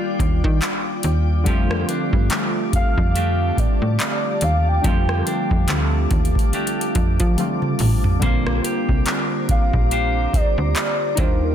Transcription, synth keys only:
Already playing: G3 A#3 D4 F4
1.44 D3 G3 A3
1.49 C4 F4
4.82 D3 G3 A3
4.86 C4 F4
7.37 D3 G3 A3 C4 F4
8.20 D3 G3 A#3
8.24 C4 F4
11.15 G3 A#3 D#4
11.20 D4 F4

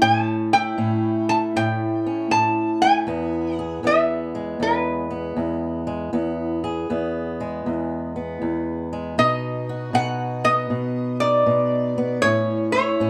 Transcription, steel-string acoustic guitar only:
Already playing: E4
0.02 A2 C#4
0.53 E4
0.78 A2 C#4
1.29 A3
1.56 A2
2.06 C#4
2.31 A2
2.82 A3
3.07 E2 B3
3.59 G#4
3.83 E2 B3
4.35 G#3
4.60 E2
5.11 B3
5.37 E2
5.87 G#3
6.13 E2 B3
6.64 G#4
6.90 E2 B3
7.40 G#3
7.66 E2
8.16 B3
8.42 E2
8.93 G#3
9.18 B2 D#4
9.69 F#4
9.93 B2 D#4
10.44 B3
10.70 B2
11.21 D#4
11.46 B2
11.98 B3
12.23 A2 C#4
12.74 E4
13.00 A2 C#4

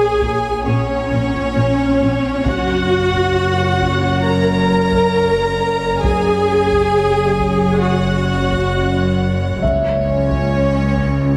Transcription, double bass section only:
0.22 A#1
0.66 A#1
1.11 A#1
1.56 A#1
2.01 A#1
2.46 F#1
6.04 F#1
9.61 C#2

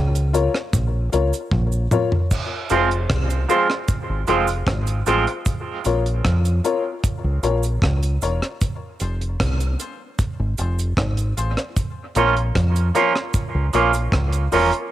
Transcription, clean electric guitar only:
2.70 F3 G#3 C4 F4
3.49 F3 G#3 C4 F4
3.70 muted clean electric guitar stroke
4.28 F3 G#3 C4 F4
5.07 F3 G#3 C4 F4
5.28 muted clean electric guitar stroke
12.16 F3 A#3 C#4 F4
12.95 F3 A#3 C#4 F4
13.15 muted clean electric guitar stroke
13.73 F3 A#3 C#4 F4
14.52 F3 A#3 C#4 F4

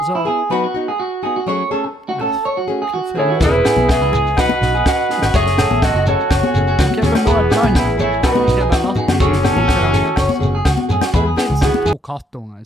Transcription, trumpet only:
3.18 E4
3.44 E4
3.92 G#4
4.40 B4
4.88 B4
5.36 G#4
5.84 F#4
6.09 F#4
7.06 C#4
7.29 B3
7.78 E4
8.02 E4
8.27 D#4
9.22 C#4
11.65 B3

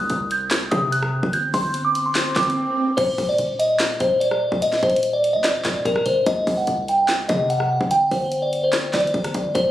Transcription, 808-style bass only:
0.10 C2
0.72 C3
1.23 G1
1.54 G1
2.36 G1
2.98 D#1
3.18 D#1
3.39 D#1
4.01 D#1
4.52 D#1
4.83 D#1
5.34 D#2
5.49 D#1
5.65 D#1
5.85 D#1
6.06 D#1
6.26 C2
6.47 C2
6.68 C2
7.29 C3
7.81 G1
8.11 G1
8.94 G1
9.14 G1
9.35 G1
9.55 D#1

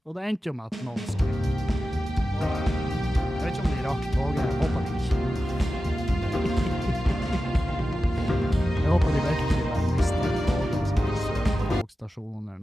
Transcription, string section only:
1.20 G4 G5
5.11 F4 F5
8.52 D#4 D#5
9.01 D#4 D#5
9.99 D4 D5
10.98 D#4 D#5
11.70 F4 F5

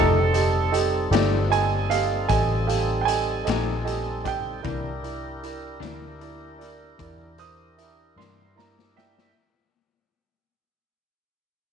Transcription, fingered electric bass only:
Already playing: F1
1.11 G1
2.30 A1
3.48 A#1
4.64 C2
5.80 D2
6.99 E2
8.16 G2

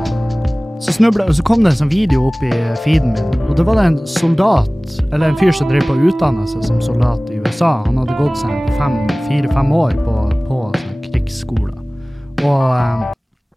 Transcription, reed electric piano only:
Already playing: D5 G5
0.00 A#2 A3
0.08 D4 C5
2.10 A5
2.51 A4 D5 E5
2.76 C5 F5
3.16 G4 C5
3.29 C3 B3
3.37 E4 D5
6.58 A#2 A3
6.66 D4 C5
8.66 A#2 A3 D4 A5
8.72 C5
9.11 F5
9.49 E5
9.86 C3 B3
9.94 E4 D5
12.61 A5 D6
12.79 E5 B5
13.01 D5 G5

